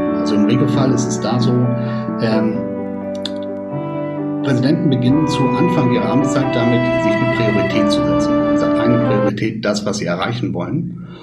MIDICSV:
0, 0, Header, 1, 5, 480
1, 0, Start_track
1, 0, Key_signature, 1, "minor"
1, 0, Tempo, 894188
1, 1241, Tempo, 927357
1, 1242, Time_signature, 6, 3, 24, 8
1, 2681, Tempo, 877193
1, 4983, End_track
2, 0, Start_track
2, 0, Title_t, "Violin"
2, 0, Program_c, 0, 40
2, 2686, Note_on_c, 0, 71, 53
2, 3294, Note_on_c, 0, 74, 48
2, 3302, Note_off_c, 0, 71, 0
2, 3411, Note_off_c, 0, 74, 0
2, 3414, Note_on_c, 0, 76, 60
2, 4116, Note_off_c, 0, 76, 0
2, 4125, Note_on_c, 0, 74, 67
2, 4843, Note_on_c, 0, 72, 70
2, 4851, Note_off_c, 0, 74, 0
2, 4983, Note_off_c, 0, 72, 0
2, 4983, End_track
3, 0, Start_track
3, 0, Title_t, "Cello"
3, 0, Program_c, 1, 42
3, 0, Note_on_c, 1, 62, 59
3, 522, Note_on_c, 1, 57, 66
3, 530, Note_off_c, 1, 62, 0
3, 1236, Note_off_c, 1, 57, 0
3, 1239, Note_on_c, 1, 59, 38
3, 1899, Note_off_c, 1, 59, 0
3, 1964, Note_on_c, 1, 64, 45
3, 2205, Note_on_c, 1, 62, 37
3, 2213, Note_off_c, 1, 64, 0
3, 2442, Note_on_c, 1, 59, 37
3, 2449, Note_off_c, 1, 62, 0
3, 2681, Note_off_c, 1, 59, 0
3, 2685, Note_on_c, 1, 59, 57
3, 3273, Note_off_c, 1, 59, 0
3, 3292, Note_on_c, 1, 62, 57
3, 3409, Note_on_c, 1, 64, 72
3, 3417, Note_off_c, 1, 62, 0
3, 4127, Note_off_c, 1, 64, 0
3, 4130, Note_on_c, 1, 62, 74
3, 4838, Note_on_c, 1, 60, 85
3, 4846, Note_off_c, 1, 62, 0
3, 4983, Note_off_c, 1, 60, 0
3, 4983, End_track
4, 0, Start_track
4, 0, Title_t, "Grand piano"
4, 0, Program_c, 2, 0
4, 0, Control_c, 2, 64, 127
4, 0, Note_on_c, 2, 42, 55
4, 0, Note_on_c, 2, 66, 48
4, 0, Note_on_c, 2, 74, 78
4, 40, Note_on_c, 2, 57, 45
4, 113, Note_off_c, 2, 66, 0
4, 152, Note_off_c, 2, 74, 0
4, 160, Note_on_c, 2, 74, 39
4, 230, Note_off_c, 2, 57, 0
4, 279, Note_on_c, 2, 66, 42
4, 349, Note_off_c, 2, 74, 0
4, 396, Note_on_c, 2, 57, 46
4, 468, Note_off_c, 2, 66, 0
4, 512, Note_on_c, 2, 54, 42
4, 587, Note_off_c, 2, 57, 0
4, 632, Note_on_c, 2, 66, 41
4, 705, Note_off_c, 2, 54, 0
4, 755, Note_on_c, 2, 57, 37
4, 826, Note_off_c, 2, 66, 0
4, 875, Note_on_c, 2, 74, 36
4, 948, Note_off_c, 2, 57, 0
4, 998, Note_on_c, 2, 66, 36
4, 1070, Note_off_c, 2, 74, 0
4, 1116, Note_on_c, 2, 57, 32
4, 1193, Note_off_c, 2, 66, 0
4, 1219, Note_off_c, 2, 42, 0
4, 1235, Note_on_c, 2, 43, 37
4, 1241, Note_off_c, 2, 57, 0
4, 1245, Note_on_c, 2, 71, 44
4, 1251, Control_c, 2, 64, 0
4, 1333, Control_c, 2, 64, 127
4, 1360, Note_on_c, 2, 62, 28
4, 1478, Note_on_c, 2, 55, 30
4, 1553, Note_off_c, 2, 62, 0
4, 1603, Note_on_c, 2, 74, 27
4, 1672, Note_off_c, 2, 55, 0
4, 1724, Note_on_c, 2, 62, 27
4, 1795, Note_off_c, 2, 74, 0
4, 1847, Note_on_c, 2, 55, 27
4, 1915, Note_off_c, 2, 62, 0
4, 1964, Note_on_c, 2, 50, 26
4, 2036, Note_off_c, 2, 55, 0
4, 2084, Note_on_c, 2, 62, 28
4, 2156, Note_off_c, 2, 50, 0
4, 2209, Note_on_c, 2, 55, 26
4, 2276, Note_off_c, 2, 62, 0
4, 2327, Note_on_c, 2, 74, 26
4, 2400, Note_off_c, 2, 55, 0
4, 2426, Note_off_c, 2, 71, 0
4, 2451, Note_on_c, 2, 62, 27
4, 2519, Note_off_c, 2, 74, 0
4, 2574, Note_on_c, 2, 55, 25
4, 2639, Note_off_c, 2, 62, 0
4, 2659, Note_off_c, 2, 43, 0
4, 2688, Note_off_c, 2, 55, 0
4, 2690, Note_on_c, 2, 40, 43
4, 2693, Control_c, 2, 64, 0
4, 2782, Control_c, 2, 64, 127
4, 2808, Note_on_c, 2, 47, 33
4, 2931, Note_on_c, 2, 55, 38
4, 3003, Note_off_c, 2, 47, 0
4, 3047, Note_on_c, 2, 67, 31
4, 3125, Note_off_c, 2, 55, 0
4, 3176, Note_on_c, 2, 76, 32
4, 3244, Note_off_c, 2, 67, 0
4, 3291, Note_on_c, 2, 67, 40
4, 3368, Note_off_c, 2, 76, 0
4, 3412, Note_on_c, 2, 79, 38
4, 3485, Note_off_c, 2, 67, 0
4, 3534, Note_on_c, 2, 67, 37
4, 3604, Note_off_c, 2, 79, 0
4, 3654, Note_on_c, 2, 76, 38
4, 3724, Note_off_c, 2, 67, 0
4, 3771, Note_on_c, 2, 67, 36
4, 3844, Note_off_c, 2, 76, 0
4, 3891, Note_on_c, 2, 55, 37
4, 3962, Note_off_c, 2, 67, 0
4, 4012, Note_on_c, 2, 47, 37
4, 4082, Note_off_c, 2, 55, 0
4, 4111, Note_off_c, 2, 40, 0
4, 4123, Note_on_c, 2, 40, 51
4, 4131, Note_off_c, 2, 47, 0
4, 4140, Control_c, 2, 64, 0
4, 4227, Control_c, 2, 64, 127
4, 4252, Note_on_c, 2, 52, 38
4, 4368, Note_on_c, 2, 57, 41
4, 4443, Note_off_c, 2, 52, 0
4, 4490, Note_on_c, 2, 67, 39
4, 4561, Note_off_c, 2, 57, 0
4, 4613, Note_on_c, 2, 76, 39
4, 4681, Note_off_c, 2, 67, 0
4, 4729, Note_on_c, 2, 69, 51
4, 4801, Note_off_c, 2, 76, 0
4, 4846, Note_on_c, 2, 79, 47
4, 4918, Note_off_c, 2, 69, 0
4, 4983, Note_off_c, 2, 40, 0
4, 4983, Note_off_c, 2, 79, 0
4, 4983, End_track
5, 0, Start_track
5, 0, Title_t, "Sub bass"
5, 0, Program_c, 3, 38
5, 2681, Note_on_c, 3, 28, 53
5, 4983, Note_off_c, 3, 28, 0
5, 4983, End_track
0, 0, End_of_file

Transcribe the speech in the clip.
Also im Regelfall ist es da so, ähm, Präsidenten beginnen zu Anfang ihrer Amtszeit damit, sich eine Priorität zu setzen. Wie gesagt, eine Priorität, das, was sie erreichen wollen.